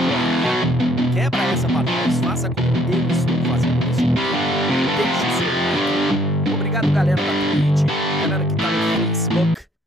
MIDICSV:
0, 0, Header, 1, 2, 480
1, 0, Start_track
1, 0, Tempo, 709220
1, 58, Time_signature, 4, 2, 24, 8
1, 6460, End_track
2, 0, Start_track
2, 0, Title_t, "Distorted electric guitar"
2, 0, Program_c, 0, 30
2, 63, Note_on_c, 0, 40, 93
2, 66, Note_on_c, 0, 47, 103
2, 72, Note_on_c, 0, 52, 110
2, 290, Note_off_c, 0, 47, 0
2, 294, Note_off_c, 0, 40, 0
2, 298, Note_off_c, 0, 52, 0
2, 298, Note_on_c, 0, 47, 100
2, 309, Note_on_c, 0, 54, 98
2, 411, Note_off_c, 0, 47, 0
2, 416, Note_off_c, 0, 54, 0
2, 419, Note_on_c, 0, 40, 64
2, 423, Note_on_c, 0, 47, 78
2, 534, Note_off_c, 0, 40, 0
2, 539, Note_off_c, 0, 47, 0
2, 542, Note_on_c, 0, 40, 67
2, 547, Note_on_c, 0, 47, 73
2, 653, Note_off_c, 0, 40, 0
2, 657, Note_off_c, 0, 47, 0
2, 661, Note_on_c, 0, 40, 67
2, 665, Note_on_c, 0, 47, 87
2, 852, Note_off_c, 0, 40, 0
2, 854, Note_off_c, 0, 47, 0
2, 901, Note_on_c, 0, 48, 98
2, 906, Note_on_c, 0, 55, 110
2, 1013, Note_off_c, 0, 48, 0
2, 1015, Note_off_c, 0, 55, 0
2, 1030, Note_on_c, 0, 47, 65
2, 1031, Note_on_c, 0, 40, 59
2, 1133, Note_off_c, 0, 40, 0
2, 1136, Note_off_c, 0, 47, 0
2, 1141, Note_on_c, 0, 40, 69
2, 1144, Note_on_c, 0, 47, 74
2, 1260, Note_off_c, 0, 40, 0
2, 1260, Note_off_c, 0, 47, 0
2, 1262, Note_on_c, 0, 46, 93
2, 1269, Note_on_c, 0, 53, 113
2, 1374, Note_off_c, 0, 46, 0
2, 1377, Note_off_c, 0, 53, 0
2, 1383, Note_on_c, 0, 40, 70
2, 1390, Note_on_c, 0, 47, 82
2, 1500, Note_off_c, 0, 40, 0
2, 1501, Note_off_c, 0, 47, 0
2, 1508, Note_on_c, 0, 40, 66
2, 1509, Note_on_c, 0, 47, 80
2, 1696, Note_off_c, 0, 40, 0
2, 1696, Note_off_c, 0, 47, 0
2, 1745, Note_on_c, 0, 40, 63
2, 1745, Note_on_c, 0, 47, 77
2, 1852, Note_off_c, 0, 40, 0
2, 1857, Note_off_c, 0, 47, 0
2, 1860, Note_on_c, 0, 40, 66
2, 1865, Note_on_c, 0, 47, 75
2, 1973, Note_off_c, 0, 40, 0
2, 1976, Note_off_c, 0, 47, 0
2, 1981, Note_on_c, 0, 40, 66
2, 1984, Note_on_c, 0, 47, 70
2, 2090, Note_off_c, 0, 40, 0
2, 2094, Note_off_c, 0, 47, 0
2, 2098, Note_on_c, 0, 40, 64
2, 2102, Note_on_c, 0, 47, 69
2, 2213, Note_off_c, 0, 40, 0
2, 2216, Note_off_c, 0, 47, 0
2, 2221, Note_on_c, 0, 40, 71
2, 2224, Note_on_c, 0, 47, 71
2, 2327, Note_off_c, 0, 40, 0
2, 2327, Note_off_c, 0, 47, 0
2, 2335, Note_on_c, 0, 40, 67
2, 2336, Note_on_c, 0, 47, 67
2, 2449, Note_off_c, 0, 40, 0
2, 2452, Note_off_c, 0, 47, 0
2, 2457, Note_on_c, 0, 40, 69
2, 2461, Note_on_c, 0, 47, 76
2, 2571, Note_off_c, 0, 40, 0
2, 2573, Note_off_c, 0, 47, 0
2, 2579, Note_on_c, 0, 40, 67
2, 2581, Note_on_c, 0, 47, 77
2, 2686, Note_off_c, 0, 40, 0
2, 2689, Note_off_c, 0, 47, 0
2, 2694, Note_on_c, 0, 40, 70
2, 2697, Note_on_c, 0, 47, 75
2, 2814, Note_off_c, 0, 47, 0
2, 2817, Note_off_c, 0, 40, 0
2, 2817, Note_on_c, 0, 48, 101
2, 2824, Note_on_c, 0, 55, 110
2, 2931, Note_off_c, 0, 48, 0
2, 2931, Note_on_c, 0, 43, 94
2, 2932, Note_off_c, 0, 55, 0
2, 2933, Note_on_c, 0, 50, 96
2, 2940, Note_on_c, 0, 55, 90
2, 3168, Note_off_c, 0, 43, 0
2, 3170, Note_off_c, 0, 50, 0
2, 3173, Note_off_c, 0, 55, 0
2, 3177, Note_on_c, 0, 41, 103
2, 3184, Note_on_c, 0, 48, 115
2, 3291, Note_off_c, 0, 41, 0
2, 3295, Note_off_c, 0, 48, 0
2, 3295, Note_on_c, 0, 43, 81
2, 3302, Note_on_c, 0, 50, 95
2, 3405, Note_off_c, 0, 43, 0
2, 3408, Note_on_c, 0, 41, 97
2, 3414, Note_off_c, 0, 50, 0
2, 3417, Note_on_c, 0, 48, 103
2, 3522, Note_off_c, 0, 41, 0
2, 3525, Note_on_c, 0, 40, 87
2, 3527, Note_off_c, 0, 48, 0
2, 3530, Note_on_c, 0, 47, 96
2, 3645, Note_off_c, 0, 40, 0
2, 3648, Note_off_c, 0, 47, 0
2, 3649, Note_on_c, 0, 41, 87
2, 3653, Note_on_c, 0, 48, 91
2, 3655, Note_on_c, 0, 53, 105
2, 3887, Note_off_c, 0, 41, 0
2, 3889, Note_off_c, 0, 48, 0
2, 3890, Note_off_c, 0, 53, 0
2, 3891, Note_on_c, 0, 43, 101
2, 3898, Note_on_c, 0, 50, 95
2, 3902, Note_on_c, 0, 55, 101
2, 4121, Note_off_c, 0, 43, 0
2, 4124, Note_off_c, 0, 50, 0
2, 4126, Note_off_c, 0, 55, 0
2, 4132, Note_on_c, 0, 43, 67
2, 4138, Note_on_c, 0, 50, 83
2, 4352, Note_off_c, 0, 43, 0
2, 4355, Note_off_c, 0, 50, 0
2, 4372, Note_on_c, 0, 43, 73
2, 4375, Note_on_c, 0, 50, 89
2, 4592, Note_off_c, 0, 43, 0
2, 4593, Note_off_c, 0, 50, 0
2, 4620, Note_on_c, 0, 43, 74
2, 4620, Note_on_c, 0, 50, 81
2, 4835, Note_off_c, 0, 43, 0
2, 4835, Note_off_c, 0, 50, 0
2, 4852, Note_on_c, 0, 43, 88
2, 4858, Note_on_c, 0, 50, 90
2, 4864, Note_on_c, 0, 55, 93
2, 5081, Note_off_c, 0, 43, 0
2, 5084, Note_off_c, 0, 50, 0
2, 5087, Note_off_c, 0, 55, 0
2, 5095, Note_on_c, 0, 43, 87
2, 5097, Note_on_c, 0, 50, 90
2, 5313, Note_off_c, 0, 43, 0
2, 5313, Note_off_c, 0, 50, 0
2, 5333, Note_on_c, 0, 43, 95
2, 5339, Note_on_c, 0, 50, 106
2, 5343, Note_on_c, 0, 55, 113
2, 5561, Note_off_c, 0, 43, 0
2, 5564, Note_off_c, 0, 50, 0
2, 5566, Note_off_c, 0, 55, 0
2, 5576, Note_on_c, 0, 43, 77
2, 5578, Note_on_c, 0, 50, 78
2, 5793, Note_off_c, 0, 43, 0
2, 5794, Note_off_c, 0, 50, 0
2, 5813, Note_on_c, 0, 45, 101
2, 5817, Note_on_c, 0, 52, 108
2, 5823, Note_on_c, 0, 57, 88
2, 6041, Note_off_c, 0, 45, 0
2, 6043, Note_off_c, 0, 52, 0
2, 6045, Note_off_c, 0, 57, 0
2, 6060, Note_on_c, 0, 45, 79
2, 6061, Note_on_c, 0, 52, 89
2, 6274, Note_off_c, 0, 45, 0
2, 6275, Note_off_c, 0, 52, 0
2, 6297, Note_on_c, 0, 45, 77
2, 6299, Note_on_c, 0, 52, 94
2, 6460, Note_off_c, 0, 45, 0
2, 6460, Note_off_c, 0, 52, 0
2, 6460, End_track
0, 0, End_of_file